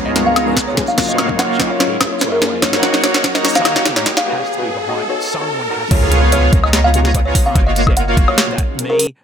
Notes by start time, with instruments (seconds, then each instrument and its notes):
Already playing: 808-style bass C#2, ambient pad C#3 G#3 B3 D#4, synth pluck F3 G#3 B3 C#4 B4, supersaw synth B3 F4 G#4 C#5 A#5, riser
0.06 kalimba D#5
0.15 synth pluck F3 G#3 B3 C#4 A#4, snare, closed hi-hat
0.26 kalimba F5
0.36 snare, closed hi-hat, high woodblock
0.46 synth pluck F3 G#3 B3 C#4 A#4
0.57 kick, snare, closed hi-hat
0.68 kalimba C#5
0.76 synth pluck F#3 A#3 C#4 F4 G#4, ambient pad F#3 C#4 G#4 A#4, kick, snare, closed hi-hat
0.88 kalimba F5
0.97 808-style bass F#1, synth pluck F#3 A#3 C#4 F4 A#4, supersaw synth A#3 F4 F#4 C#5 F5, kick, snare, closed hi-hat
1.09 kalimba D#5
1.18 snare, closed hi-hat, high woodblock
1.28 synth pluck F#3 A#3 C#4 F4 A#4, kick
1.39 kalimba F#5, snare, closed hi-hat
1.59 808-style bass F#1, synth pluck F#3 A#3 C#4 F4 D#5, supersaw synth A#3 F4 F#4 C#5 F5, kick, snare, closed hi-hat
1.70 kalimba C#5
1.79 synth pluck F#3 A#3 C#4 F4 C#5, snare, closed hi-hat
2.01 kick, snare, closed hi-hat, high woodblock
2.10 synth pluck F#3 A#3 C#4 F4 C#5
2.21 snare, closed hi-hat
2.32 kalimba A#4
2.41 ambient pad D#3 A#3 F#4, synth pluck F#3 A#3 C#4 D#4 G#4, snare, closed hi-hat
2.62 808-style bass D#1, synth pluck F#3 A#3 C#4 D#4 A#4, supersaw synth A#3 D#4 F#4 C#5 F#5, kalimba C#5, kick, snare, closed hi-hat
2.73 snare
2.83 snare, closed hi-hat
2.93 synth pluck F#3 A#3 C#4 D#4 A#4, snare
3.03 kalimba C#5, snare, closed hi-hat
3.14 snare
3.23 808-style bass D#1, synth pluck F#3 A#3 C#4 D#4 D#5, supersaw synth A#3 D#4 F#4 C#5 A#5, kick, snare, closed hi-hat
3.35 kalimba D#5, snare
3.44 synth pluck F#3 A#3 C#4 D#4 C#5, snare, closed hi-hat
3.55 kalimba F5, snare
3.65 snare, closed hi-hat, high woodblock
3.75 synth pluck F#3 A#3 C#4 D#4 C#5, snare
3.85 kick, snare, closed hi-hat
3.96 kalimba C#5, snare
4.05 synth pluck G#3 B3 D#4 F#4 A#4, kick, snare, closed hi-hat
4.17 kalimba F5, snare
4.26 synth pluck G#3 B3 D#4 F#4 B4
4.57 synth pluck G#3 B3 D#4 F#4 B4
4.87 synth pluck G#3 B3 D#4 F#4 D#5
5.08 synth pluck G#3 B3 D#4 F#4 C#5
5.39 synth pluck G#3 B3 D#4 F#4 C#5
5.69 synth pluck G#3 B3 D#4 F#4 A#4
5.91 808-style bass C#2, ambient pad C#3 G#3 B3 D#4 F4, supersaw synth B3 F4 G#4 C#5 F5, kalimba C#5, kick, closed hi-hat, crash, impact
6.12 closed hi-hat
6.32 kalimba C#5, closed hi-hat
6.53 808-style bass C#2, supersaw synth B3 F4 G#4 C#5 A#5, kick, closed hi-hat
6.64 kalimba D#5, high woodblock
6.73 snare, closed hi-hat
6.84 kalimba F5
6.94 closed hi-hat
7.05 snare
7.14 kick, closed hi-hat
7.25 kalimba C#5
7.35 ambient pad F#3 C#4 G#4 A#4, kick, open hi-hat
7.46 kalimba F5
7.55 808-style bass F#1, supersaw synth A#3 F4 F#4 C#5 F5, kick, closed hi-hat
7.67 kalimba D#5
7.76 closed hi-hat
7.87 kick, high woodblock
7.97 kalimba F#5, closed hi-hat
8.17 808-style bass F#1, supersaw synth A#3 F4 F#4 C#5 F5, kick, closed hi-hat
8.28 kalimba C#5, high woodblock
8.38 snare, closed hi-hat
8.58 kick, closed hi-hat
8.79 closed hi-hat
8.90 kalimba A#4
8.99 open hi-hat